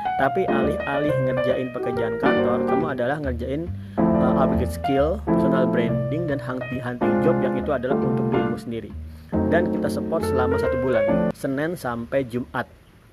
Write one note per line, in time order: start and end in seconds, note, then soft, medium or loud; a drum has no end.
0.00 0.17 A#1 medium
0.05 0.18 F#5 medium
0.19 0.46 B1 medium
0.19 0.47 F5 medium
0.48 0.60 G3 medium
0.48 0.60 A3 medium
0.48 0.60 D4 medium
0.48 0.60 F4 medium
0.48 0.61 D#5 medium
0.48 muted upright bass stroke soft
0.62 1.04 D#2 medium
0.62 0.77 D5 medium
0.80 0.92 D#5 loud
0.94 1.06 D5 medium
1.05 1.32 C2 medium
1.05 1.36 C5 medium
1.35 1.49 D5 medium
1.35 muted upright bass stroke soft
1.49 1.91 A#1 medium
1.49 1.79 D#5 medium
1.83 1.94 G4 medium
1.93 2.35 A1 medium
1.97 2.23 A#4 medium
2.23 2.77 G3 medium
2.23 2.77 A#3 medium
2.23 2.77 D4 medium
2.23 2.77 F#4 medium
2.23 2.37 D5 medium
2.35 2.78 G1 medium
2.35 2.66 C5 medium
2.68 2.76 G4 medium
2.80 3.22 A#1 medium
3.23 3.65 D#2 medium
3.66 4.09 G2 medium
3.98 4.51 D2 medium
3.98 4.51 F3 medium
3.98 4.52 A3 medium
3.98 4.52 C4 medium
3.98 4.52 E4 medium
4.10 4.37 F2 medium
4.14 4.81 D5 medium
4.40 muted upright bass stroke soft
4.54 4.96 E2 medium
4.84 4.97 F5 medium
4.97 5.39 D2 medium
5.27 5.82 F3 medium
5.27 5.82 A3 medium
5.27 5.82 C4 medium
5.27 5.82 E4 medium
5.40 5.82 A#1 medium
5.84 6.26 C2 medium
5.88 6.55 D5 medium
6.28 6.70 B1 medium
6.61 6.73 D#5 medium
6.72 7.14 A#1 medium
7.01 7.56 G#3 medium
7.01 7.56 C4 medium
7.01 7.56 D4 medium
7.01 7.56 F4 medium
7.15 7.42 C2 medium
7.45 muted upright bass stroke soft
7.58 8.01 D#2 medium
7.64 8.30 D#5 medium
7.90 8.30 D3 medium
7.90 8.30 G3 medium
7.90 8.30 A3 medium
7.90 8.30 F4 medium
8.02 8.44 C2 medium
8.32 8.45 G3 medium
8.32 8.45 A3 medium
8.32 8.45 D4 medium
8.32 8.45 F4 medium
8.32 8.42 F5 medium
8.46 8.88 D2 medium
8.90 9.32 D#2 medium
9.32 9.75 F2 medium
9.32 10.55 F#3 medium
9.32 10.55 A3 medium
9.32 10.56 C4 medium
9.32 10.56 D#4 medium
9.76 10.04 F#2 medium
10.06 muted upright bass stroke soft
10.18 10.62 F2 medium
10.18 10.21 G#4 soft
10.23 10.50 A4 medium
10.51 10.64 A#4 medium
10.63 11.06 D#2 medium
10.63 10.92 C5 medium
10.94 11.07 C#5 medium
11.06 11.31 D2 medium
11.06 11.31 F3 medium
11.06 11.31 A3 medium
11.06 11.31 C4 medium
11.06 11.31 D4 medium
11.06 11.31 D5 medium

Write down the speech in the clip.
tapi alih-alih ngerjain pekerjaan kantor kamu adalah ngerjain uh, upgrade skill personal branding dan hunting, job yang itu adalah untuk dirimu sendiri. Dan kita support selama satu bulan Senin sampai Jumat.